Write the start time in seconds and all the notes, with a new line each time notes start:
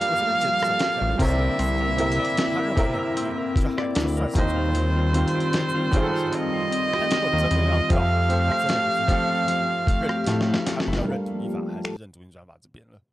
Already playing: F3 G3 A#3 D4 F4 G4 A4 A#4 F5
0.01 G3, closed hi-hat
0.22 F4
0.40 A#3, closed hi-hat
0.62 A4, cross-stick
0.79 A#3, snare, closed hi-hat
1.01 A1 F4
1.18 C2 C3 D3 C4 E4 A#4 E5, kick, closed hi-hat
1.22 C#5
1.29 D5
1.41 A#4
1.59 C2 C4, closed hi-hat
1.81 A#4
1.97 C3 C4 E4 A#4, closed hi-hat
2.01 E5
2.12 closed hi-hat
2.20 D5
2.25 closed hi-hat
2.37 E4, snare, closed hi-hat
2.59 A#4
2.76 C3 C4 E4 A#4, kick, closed hi-hat
2.80 E5
2.99 A#4
3.17 C4, closed hi-hat
3.38 A#4
3.56 E4, kick, closed hi-hat
3.78 D5, cross-stick
3.95 D2 E4, snare, closed hi-hat
4.17 A#4
4.34 D#2 D#3 G3 C4 F4 G4, kick, closed hi-hat
4.38 C5 D#5
4.56 F4
4.74 D#3, closed hi-hat
4.96 F4
5.13 D#3 C4 F4 G4, closed hi-hat
5.17 C5
5.28 closed hi-hat
5.35 G4
5.40 closed hi-hat
5.53 C4, snare, closed hi-hat
5.75 F4
5.91 D#3 C4 F4 G4, kick, closed hi-hat
5.96 G#4
6.03 A4
6.14 F4
6.32 D#3 D#5, closed hi-hat
6.54 F4
6.72 C4, closed hi-hat
6.93 G4, cross-stick
7.11 C4, snare, closed hi-hat
7.33 D#2 F4
7.51 E2 C4, closed hi-hat
7.72 F4
7.89 F2 F3 A3 C4 G4 A4 F5, kick, closed hi-hat
7.93 E5
8.29 F3 A3 C4 G4 A4, closed hi-hat
8.33 C5
8.51 G4, cross-stick
8.69 A3, snare, closed hi-hat
9.07 F3 A3 C4 G4 A4, kick, closed hi-hat
9.12 F5
9.48 F3, closed hi-hat
9.87 A3, kick, closed hi-hat
10.09 G4, cross-stick
10.26 A2 A3, snare, closed hi-hat
10.41 snare
10.48 E4
10.54 snare
10.66 A3, snare, closed hi-hat
10.80 snare
10.88 F#1 E4
10.93 snare
11.02 F3 G3 A#3 D4 G4 A5
11.06 A4 A#4
11.11 F5
11.45 F4
11.84 A4, finger snap